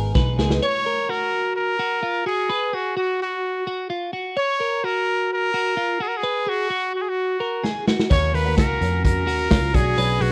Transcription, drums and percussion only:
0.15 kick, snare
0.39 snare
0.50 snare
7.64 snare
7.87 snare
7.99 snare
8.11 kick, open hi-hat
8.34 hi-hat pedal, open hi-hat
8.58 kick, snare, hi-hat pedal, open hi-hat
8.81 hi-hat pedal, open hi-hat
9.05 kick, hi-hat pedal, open hi-hat
9.28 hi-hat pedal, open hi-hat
9.51 kick, snare, hi-hat pedal, open hi-hat
9.74 kick, hi-hat pedal, open hi-hat
9.97 hi-hat pedal, open hi-hat
10.21 hi-hat pedal, open hi-hat

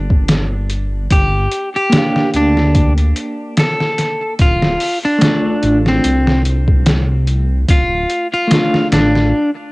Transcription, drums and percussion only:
0.10 kick
0.28 snare, closed hi-hat
0.70 closed hi-hat
1.10 kick, closed hi-hat
1.52 closed hi-hat
1.92 snare, closed hi-hat
2.16 snare
2.34 closed hi-hat
2.57 snare
2.75 kick, closed hi-hat
2.98 closed hi-hat
3.16 closed hi-hat
3.57 snare, closed hi-hat
3.80 snare
3.98 snare, closed hi-hat
4.39 kick, closed hi-hat
4.62 snare
4.80 open hi-hat
5.21 snare, closed hi-hat
5.63 closed hi-hat
5.86 snare
6.04 closed hi-hat
6.27 snare
6.45 closed hi-hat
6.68 kick
6.86 snare, closed hi-hat
7.27 closed hi-hat
7.68 kick, closed hi-hat
8.10 closed hi-hat
8.51 snare, closed hi-hat
8.74 snare
8.92 snare, closed hi-hat
9.15 snare

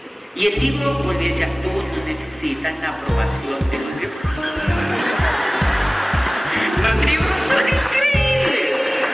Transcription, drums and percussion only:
3.09 kick, ride, shaker
3.30 cross-stick, high conga, shaker
3.41 shaker
3.61 kick, ride, shaker
3.72 cross-stick, hi-hat pedal, ride, shaker
3.92 high conga, shaker
4.04 low conga, shaker
4.24 kick, ride, shaker
4.35 ride, high conga, shaker
4.56 shaker
4.67 kick, low conga, shaker
4.87 ride, high conga, shaker
4.98 cross-stick, hi-hat pedal, ride, shaker
5.19 kick, cross-stick, shaker
5.30 low conga, shaker
5.51 ride, shaker
5.61 kick, ride, shaker
5.82 cross-stick, high conga, shaker
5.93 shaker
6.13 kick, ride, shaker
6.25 cross-stick, hi-hat pedal, ride, shaker
6.45 high conga, shaker
6.56 low conga, shaker
6.76 kick, ride, shaker
6.88 ride, high conga, shaker
7.08 shaker
7.19 kick, low conga, shaker
7.40 ride, high conga, shaker
7.51 cross-stick, hi-hat pedal, ride, shaker
7.71 kick, cross-stick, shaker
7.83 low conga, shaker
8.03 ride, shaker
8.14 kick, ride, shaker
8.35 cross-stick, high conga, shaker
8.46 shaker

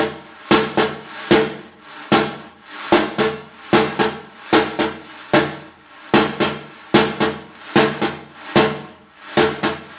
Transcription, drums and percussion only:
0.11 brush sweep
0.51 snare, hi-hat pedal
0.77 snare
0.91 brush sweep
1.31 snare, hi-hat pedal
1.72 brush sweep
2.12 snare, hi-hat pedal
2.52 brush sweep
2.92 snare, hi-hat pedal
3.18 snare
3.32 brush sweep
3.73 snare, hi-hat pedal
3.99 snare
4.13 brush sweep
4.53 snare, hi-hat pedal
4.79 snare
4.93 brush sweep
5.33 snare, hi-hat pedal
5.74 brush sweep
6.14 snare, hi-hat pedal
6.40 snare
6.54 brush sweep
6.94 snare, hi-hat pedal
7.20 snare
7.35 brush sweep
7.76 snare, hi-hat pedal
8.01 snare
8.15 brush sweep
8.56 snare, hi-hat pedal
8.96 brush sweep
9.37 snare, hi-hat pedal
9.63 snare
9.77 brush sweep

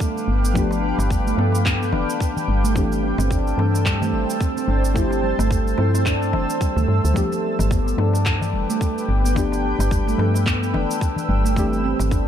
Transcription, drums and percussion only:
0.00 kick, cabasa
0.18 cabasa
0.43 darbuka ka, cabasa
0.55 kick, cabasa
0.71 darbuka tek, cabasa
0.99 darbuka ka, darbuka tek, cabasa
1.11 kick, cabasa
1.27 cabasa
1.39 darbuka tek
1.52 darbuka ka, cabasa
1.66 kick, clap, cabasa
1.83 cabasa
1.93 darbuka tek, darbuka dum
2.10 cabasa
2.20 kick, cabasa
2.37 darbuka dum, cabasa
2.65 cabasa
2.76 kick, cabasa
2.92 cabasa
3.18 darbuka ka, darbuka tek, darbuka dum, cabasa
3.31 kick, cabasa
3.47 cabasa
3.59 darbuka tek
3.74 darbuka ka, cabasa
3.86 kick, clap, cabasa
4.02 darbuka dum, cabasa
4.30 cabasa
4.41 kick, cabasa
4.57 cabasa
4.85 darbuka ka, cabasa
4.96 kick, cabasa
5.11 darbuka tek, cabasa
5.39 darbuka ka, darbuka tek, cabasa
5.51 kick, cabasa
5.67 cabasa
5.78 darbuka tek
5.95 darbuka ka, cabasa
6.06 kick, clap, cabasa
6.22 cabasa
6.33 darbuka tek, darbuka dum
6.50 cabasa
6.61 kick, cabasa
6.77 darbuka dum, cabasa
7.05 cabasa
7.16 kick, cabasa
7.32 cabasa
7.59 darbuka ka, darbuka tek, darbuka dum, cabasa
7.71 kick, cabasa
7.88 cabasa
7.98 darbuka tek
8.14 darbuka ka, cabasa
8.26 kick, clap, cabasa
8.41 darbuka dum, cabasa
8.70 cabasa
8.81 kick, cabasa
8.98 cabasa
9.24 darbuka ka, cabasa
9.36 kick, cabasa
9.52 darbuka tek, cabasa
9.79 darbuka ka, darbuka tek, cabasa
9.91 kick, cabasa
10.08 cabasa
10.19 darbuka tek
10.34 darbuka ka, cabasa
10.46 kick, clap, cabasa
10.63 cabasa
10.74 darbuka tek, darbuka dum
10.91 cabasa
11.01 kick, cabasa
11.16 darbuka dum, cabasa
11.46 cabasa
11.56 kick, cabasa
11.73 cabasa
11.99 darbuka ka, darbuka tek, darbuka dum, cabasa
12.11 kick, cabasa

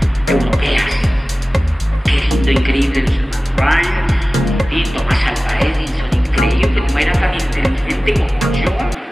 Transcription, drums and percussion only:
0.02 kick, closed hi-hat
0.15 closed hi-hat
0.27 open hi-hat
0.40 closed hi-hat
0.53 kick, cross-stick, closed hi-hat
0.66 closed hi-hat
0.78 open hi-hat
0.91 closed hi-hat
1.04 kick, closed hi-hat
1.29 open hi-hat
1.42 closed hi-hat
1.55 kick, cross-stick, closed hi-hat
1.67 closed hi-hat
1.80 open hi-hat
2.05 kick, closed hi-hat
2.18 closed hi-hat
2.31 open hi-hat
2.44 closed hi-hat
2.56 kick, cross-stick, closed hi-hat
2.82 open hi-hat
2.95 closed hi-hat
3.07 kick, closed hi-hat
3.33 open hi-hat
3.45 closed hi-hat
3.58 kick, cross-stick, closed hi-hat
3.71 closed hi-hat
3.83 open hi-hat
4.09 kick, closed hi-hat
4.22 closed hi-hat
4.34 open hi-hat
4.47 closed hi-hat
4.60 kick, cross-stick, closed hi-hat
4.85 open hi-hat
4.98 closed hi-hat
5.11 kick, closed hi-hat
5.36 open hi-hat
5.49 closed hi-hat
5.61 kick, cross-stick, closed hi-hat
5.74 closed hi-hat
5.87 open hi-hat
6.12 kick, closed hi-hat
6.25 closed hi-hat
6.38 open hi-hat
6.51 closed hi-hat
6.63 kick, cross-stick, closed hi-hat
6.89 open hi-hat
7.02 closed hi-hat
7.14 kick, closed hi-hat
7.39 open hi-hat
7.52 closed hi-hat
7.65 kick, cross-stick, closed hi-hat
7.78 closed hi-hat
7.90 open hi-hat
8.16 kick, closed hi-hat
8.29 closed hi-hat
8.41 open hi-hat
8.54 closed hi-hat
8.66 kick, cross-stick, closed hi-hat
8.79 closed hi-hat

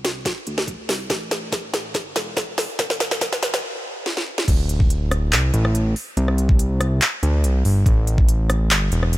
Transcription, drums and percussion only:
0.05 snare, closed hi-hat
0.25 kick, snare, closed hi-hat
0.47 closed hi-hat
0.58 snare
0.68 kick, closed hi-hat
0.89 snare, open hi-hat
1.10 kick, snare, closed hi-hat
1.31 snare, closed hi-hat
1.52 kick, snare, closed hi-hat
1.74 snare, closed hi-hat
1.94 kick, snare, closed hi-hat
2.16 snare, closed hi-hat
2.37 kick, snare, closed hi-hat
2.58 snare, open hi-hat
2.79 kick, snare, closed hi-hat
2.90 snare
3.00 snare, closed hi-hat
3.11 snare
3.21 kick, snare, closed hi-hat
3.33 snare
3.43 snare, closed hi-hat
3.54 snare
4.06 snare
4.17 snare
4.38 snare
4.48 kick, closed hi-hat, crash
4.69 closed hi-hat
4.80 kick
4.90 closed hi-hat
5.11 cross-stick, closed hi-hat
5.33 clap, closed hi-hat
5.54 closed hi-hat
5.65 cross-stick
5.75 closed hi-hat
5.96 open hi-hat
6.17 closed hi-hat
6.28 cross-stick
6.38 closed hi-hat
6.49 kick
6.59 closed hi-hat
6.81 cross-stick, closed hi-hat
7.02 clap, closed hi-hat
7.23 closed hi-hat
7.44 closed hi-hat
7.65 open hi-hat
7.86 kick, closed hi-hat
8.07 closed hi-hat
8.18 kick
8.29 closed hi-hat
8.50 cross-stick, closed hi-hat
8.71 clap, closed hi-hat
8.92 closed hi-hat
9.03 cross-stick
9.13 closed hi-hat

